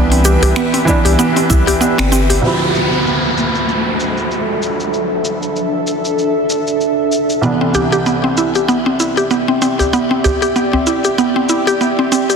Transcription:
Already playing: C2 E3 B3 D4 G4 B4 E5
0.11 C4, open hi-hat, cabasa
0.25 G4, cabasa
0.42 C2 G4, open hi-hat, udu, cabasa
0.56 B3, finger snap, cabasa
0.74 C4, open hi-hat, cabasa
0.85 E3 B3 E4, kick, cabasa
0.89 D4
1.05 C2 G4, open hi-hat, cabasa
1.19 B3, cabasa
1.36 C4, open hi-hat, cabasa
1.50 C2 E4, kick, cabasa
1.67 G4, open hi-hat, udu, cabasa
1.81 B3, cabasa
1.98 G1 C4, finger snap, open hi-hat, cabasa
2.12 C4, cabasa
2.30 G4, open hi-hat, udu, cabasa
2.42 D2 F3 C4 D4 E4 A4 E5, downlifter, cabasa
2.75 cabasa
2.93 cabasa
3.07 cabasa
3.38 cabasa
3.55 cabasa
3.69 cabasa
4.00 cabasa
4.17 cabasa
4.31 cabasa
4.62 cabasa
4.80 cabasa
4.94 cabasa
5.25 cabasa
5.43 cabasa
5.56 cabasa
5.87 cabasa
6.05 cabasa
6.19 cabasa
6.50 cabasa
6.67 cabasa
6.81 cabasa
7.12 cabasa
7.30 cabasa
7.41 C2 E3 B3 D4 G4 D5, cabasa
7.61 C4
7.74 G4, udu, cabasa
7.92 G4, cabasa
8.06 B3, cabasa
8.24 C4
8.37 E4, cabasa
8.55 G4, cabasa
8.68 B3, cabasa
8.86 C4
9.00 E4, cabasa
9.17 G4, cabasa
9.31 B3, cabasa
9.48 C4
9.62 C4, cabasa
9.79 G4, udu, cabasa
9.93 B3, cabasa
10.11 C4
10.24 G4, udu, cabasa
10.42 G4, cabasa
10.56 B3, cabasa
10.73 C4, udu
10.87 E4, cabasa
11.04 G4, cabasa
11.18 B3, cabasa
11.36 C4
11.49 E4, cabasa
11.67 G4, cabasa
11.81 B3, cabasa
11.99 C4
12.12 C4, cabasa
12.30 G4, cabasa

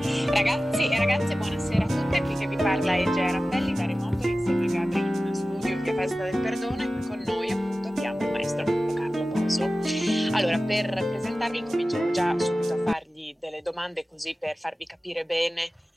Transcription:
Already playing: D#3 A#3 D4
0.02 C3 D#3 C4 D4 A#4, shaker
0.27 D5, shaker
0.49 shaker
0.73 D#3 A#3 D4 D#5, shaker
0.96 G2 D5, shaker
1.20 D#3 A#3 D4 A#4, shaker
1.43 shaker
1.66 shaker
1.88 C#3 F3 B3 C#4 D#4 B4, shaker
2.13 C#5, shaker
2.36 shaker
2.59 C4 D#4 A4 D#5, shaker
2.82 F3 A4 D5, shaker
3.05 C4 D#4 A4 C5, shaker
3.28 shaker
3.52 G3 C4 D4, shaker
3.76 A#2, shaker
3.99 shaker
4.22 F4, shaker
4.45 G3 C4 D4 F4, shaker
4.68 F3, shaker
4.91 G3 C4 D4 G4, shaker
5.14 shaker
5.38 shaker
5.62 D3 A#3 C4 F#4, shaker
5.85 A4, shaker
6.08 F#4, shaker
6.33 A#3 C4 F#4, shaker
6.56 shaker
6.78 A#3 C4 F#4, shaker
7.02 shaker
7.25 A#3 F4 A4, shaker
7.49 G3, shaker
7.72 shaker
7.96 D4, shaker
8.20 A#3 D4 F4 A4, shaker
8.43 D3, shaker
8.66 A#3 F4 A4, shaker
8.89 shaker
9.13 D#4, shaker
9.35 F3 A3 D#4 G4, shaker
9.60 G4, shaker
9.83 D#4, shaker
10.01 F4
10.06 A3 D#4 G4, shaker
10.29 C3, shaker
10.52 A3 D#4 G4, shaker
10.76 shaker
10.99 D4 A4 C5, shaker
11.22 D3 A#3 C4 A4, shaker
11.46 shaker
11.69 F4, shaker
11.92 D4 F4 A4 C5, shaker
12.16 F3, shaker
12.40 D4 A4 C5, shaker
12.63 shaker
12.86 A3 D#4 G4, shaker

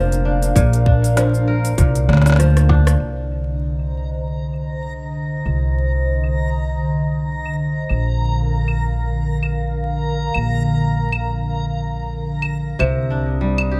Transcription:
Already playing: F1 A#2 F3 A#3 D4 A#4 F5
0.12 closed hi-hat, cabasa
0.25 D4
0.43 closed hi-hat, cabasa
0.56 A#1 A#2, kick, closed hi-hat, cabasa
0.73 closed hi-hat, cabasa
0.86 D4, kick
1.04 closed hi-hat, cabasa
1.17 F3, snare, closed hi-hat, cabasa
1.34 cabasa
1.47 A#4
1.65 closed hi-hat, cabasa
1.78 C2 A#2, kick, closed hi-hat, cabasa
1.95 closed hi-hat, cabasa
2.09 D2 A#3, snare
2.13 snare
2.17 snare
2.22 snare
2.26 snare, closed hi-hat, cabasa
2.30 snare
2.32 snare
2.36 F3, cross-stick, snare, closed hi-hat
2.40 cabasa
2.57 cross-stick, closed hi-hat, cabasa
2.69 D4, kick, cross-stick
2.87 cross-stick, closed hi-hat, cabasa
3.00 C2 D3 C5 D#5 A#5, claves
3.79 claves
4.53 claves
5.45 C2, claves
6.24 claves
7.45 claves
7.89 A#1 A#4 F5, claves
8.68 claves
9.43 claves
10.34 A#1, claves
11.12 claves
12.42 claves
12.79 C2 C3 D4 C5 D#6, claves
13.10 D4
13.41 G3
13.58 claves
13.71 G4

